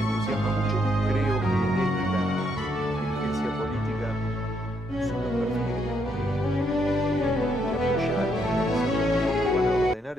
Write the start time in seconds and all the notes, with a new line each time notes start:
Already playing: A1 A2 A3 E4 A4 C#6 E6
0.07 A3 C#4 E4 E5
0.26 G#1 G#2 C4 D#4 G#4 C5 F5 D#6
0.45 C4 G#4 C5
0.64 C4 G#4 C5 D#5
0.83 G#1 G#2 C4 G#4 C5
1.03 C4 G#4 C5
1.21 C4 G#4 C5 G#5
1.40 F#1 F#2 F#3 A#3 C#4 F#4 A#4 A#5 C#6
1.59 F#3 C#4 F#4 A#4
1.78 F#3 C#4 F#4 A#4 F#5
1.98 F#1 F#2 F#3 C#4 F#4 A#4
2.17 F#3 C#4 F#4 A#4
2.36 F#3 C#4 F#4 A#4 C#6
2.55 D2 A3 D4 F#4 A4 B5 D6
2.76 A5
2.95 G#5
3.14 A3 D4 F#4 A4 F#5 D6
3.53 F#5
3.71 A1 A2 A3 C#4 E4 A4 C#5 E6
4.89 B1 C#4 F#4 C#5
5.07 B3 F#4 B4 D#5
5.28 A#3 A#4
5.45 B1 B3 G#4 B4
5.65 F#3 F#4 B4 D#5
5.85 A#3 A#4
6.04 G1 B3 G4 B4 D5
6.24 G4 B4 D5
6.42 C#4 C#5
6.61 G1 D4 B4 D5
6.81 G4 B4 D5
7.17 E1 C#4 A4 C#5
7.36 B3 G4 B4 E5
7.55 A3 A4
7.74 E1 B3 G4 B4
7.95 E3 E4 G4 B4 E5
8.14 G3 G4
8.32 A1 A3 E4 A4 C#5 E5
8.52 E4 A4 C#5 E5
8.68 B3 B4
8.72 B3
8.87 A1 C#4 C#5
9.09 E4 A4 C#5 E5
9.26 G#4 G#5
9.46 B1 F#4 B4 F#5
9.67 F#4 B4 D#5